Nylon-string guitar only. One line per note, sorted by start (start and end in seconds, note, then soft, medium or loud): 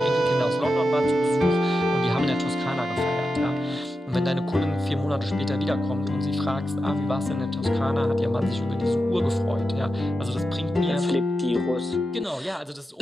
0.00 1.41 C3 medium
0.00 1.40 F3 medium
0.00 0.63 C4 medium
0.00 0.24 D4 medium
0.00 0.63 A4 medium
0.25 1.03 D4 medium
0.64 2.18 C4 medium
0.64 1.41 C5 medium
1.03 2.18 D4 medium
1.41 4.11 F3 medium
1.41 1.80 A4 medium
1.81 2.96 A4 medium
2.19 4.48 C4 medium
2.19 3.35 D4 medium
2.97 3.75 C3 medium
2.97 4.48 A4 medium
3.36 4.52 D4 medium
4.13 4.52 F3 medium
4.52 7.63 G2 medium
4.52 5.69 C4 medium
4.52 5.30 D4 medium
4.52 7.65 G4 medium
5.31 6.86 G3 medium
5.31 6.46 D4 medium
5.70 7.25 C4 soft
6.09 7.60 D3 medium
6.48 7.64 D4 medium
6.86 8.41 G3 medium
7.26 7.65 C4 medium
7.64 9.18 G2 medium
7.64 8.80 A#3 medium
7.64 8.41 E4 medium
7.64 10.72 A#4 medium
8.41 10.71 G3 medium
8.41 9.58 E4 medium
8.81 10.76 A#3 medium
9.19 10.75 G2 medium
9.59 10.71 E4 medium
9.99 10.36 D3 medium
10.36 10.76 E3 medium
10.75 12.23 F3 medium
10.75 11.92 F4 medium
10.75 11.54 G4 medium
11.55 12.23 C4 medium
11.55 12.23 G4 medium
11.93 12.23 F4 medium